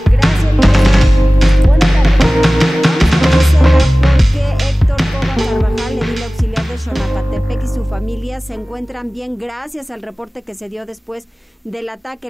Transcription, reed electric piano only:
0, 0, Header, 1, 2, 480
1, 0, Start_track
1, 0, Tempo, 789474
1, 627, Time_signature, 4, 2, 24, 8
1, 7373, End_track
2, 0, Start_track
2, 0, Title_t, "Reed electric piano"
2, 0, Program_c, 0, 4
2, 357, Note_on_c, 0, 60, 77
2, 385, Note_on_c, 0, 63, 73
2, 414, Note_on_c, 0, 72, 83
2, 1307, Note_off_c, 0, 60, 0
2, 1321, Note_off_c, 0, 63, 0
2, 1335, Note_off_c, 0, 72, 0
2, 1336, Note_on_c, 0, 60, 80
2, 1347, Note_on_c, 0, 63, 71
2, 1363, Note_on_c, 0, 70, 85
2, 1797, Note_off_c, 0, 60, 0
2, 1802, Note_off_c, 0, 63, 0
2, 1810, Note_off_c, 0, 70, 0
2, 1952, Note_on_c, 0, 60, 76
2, 1967, Note_on_c, 0, 63, 72
2, 1980, Note_on_c, 0, 72, 89
2, 2053, Note_off_c, 0, 60, 0
2, 2061, Note_off_c, 0, 63, 0
2, 2067, Note_off_c, 0, 72, 0
2, 2194, Note_on_c, 0, 60, 74
2, 2211, Note_on_c, 0, 63, 71
2, 2222, Note_on_c, 0, 72, 86
2, 2294, Note_off_c, 0, 60, 0
2, 2303, Note_off_c, 0, 63, 0
2, 2309, Note_off_c, 0, 72, 0
2, 3262, Note_on_c, 0, 58, 71
2, 3272, Note_on_c, 0, 67, 59
2, 3287, Note_on_c, 0, 69, 74
2, 3719, Note_off_c, 0, 58, 0
2, 3725, Note_off_c, 0, 67, 0
2, 3732, Note_off_c, 0, 69, 0
2, 4203, Note_on_c, 0, 60, 72
2, 4229, Note_on_c, 0, 63, 63
2, 4257, Note_on_c, 0, 72, 78
2, 5150, Note_off_c, 0, 60, 0
2, 5163, Note_off_c, 0, 63, 0
2, 5177, Note_off_c, 0, 72, 0
2, 5180, Note_on_c, 0, 60, 68
2, 5195, Note_on_c, 0, 63, 64
2, 5208, Note_on_c, 0, 70, 74
2, 5639, Note_off_c, 0, 60, 0
2, 5646, Note_off_c, 0, 63, 0
2, 5652, Note_off_c, 0, 70, 0
2, 6131, Note_on_c, 0, 60, 66
2, 6146, Note_on_c, 0, 63, 58
2, 6158, Note_on_c, 0, 72, 71
2, 6366, Note_off_c, 0, 60, 0
2, 6374, Note_off_c, 0, 63, 0
2, 6380, Note_off_c, 0, 72, 0
2, 7373, End_track
0, 0, End_of_file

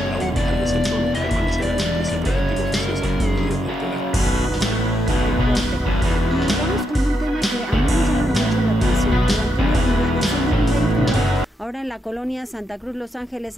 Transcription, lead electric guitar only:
0, 0, Header, 1, 2, 480
1, 0, Start_track
1, 0, Tempo, 471698
1, 368, Time_signature, 4, 2, 24, 8
1, 5647, Tempo, 465839
1, 11721, End_track
2, 0, Start_track
2, 0, Title_t, "Lead electric guitar"
2, 0, Program_c, 0, 29
2, 0, Note_on_c, 0, 73, 82
2, 218, Note_on_c, 0, 78, 85
2, 242, Note_off_c, 0, 73, 0
2, 269, Note_off_c, 0, 78, 0
2, 376, Note_on_c, 0, 74, 85
2, 1168, Note_off_c, 0, 74, 0
2, 1172, Note_on_c, 0, 76, 82
2, 1648, Note_off_c, 0, 76, 0
2, 1652, Note_on_c, 0, 74, 85
2, 2097, Note_off_c, 0, 74, 0
2, 2121, Note_on_c, 0, 74, 75
2, 2172, Note_off_c, 0, 74, 0
2, 2301, Note_on_c, 0, 73, 76
2, 2783, Note_on_c, 0, 70, 66
2, 2792, Note_off_c, 0, 73, 0
2, 3342, Note_off_c, 0, 70, 0
2, 3342, Note_on_c, 0, 68, 66
2, 3532, Note_off_c, 0, 68, 0
2, 11721, End_track
0, 0, End_of_file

